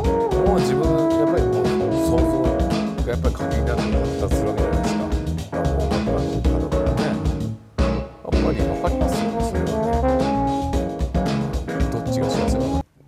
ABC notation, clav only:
X:1
M:4/4
L:1/16
Q:"Swing 16ths" 1/4=112
K:F#mix
V:1 name="Clav"
[E,G,A,C]2 [E,G,=A,^A,C]4- [E,G,=A,^A,C] z2 [E,G,A,C]3 z [E,G,A,C]2 z | [E,G,A,D]2 [E,G,A,C]4- [E,G,A,C] z2 [E,G,A,C]3 z [E,G,A,C]2 z | [E,G,A,C]2 [E,G,A,CD]4- [E,G,A,CD] z2 [E,G,A,C]3 z [E,G,A,C]2 z | [D,F,=A,C]2 [D,F,A,C]4- [D,F,A,C] z3 [D,F,A,C]2 z2 [D,F,A,C]2 |
[E,G,A,C]2 z [E,G,A,C]3 z [E,G,A,C]3 z [E,G,A,C]4 z | [E,G,A,C]2 z [E,G,A,C]3 z [E,G,A,^B,C]3 z [E,G,A,=B,C]4 z |]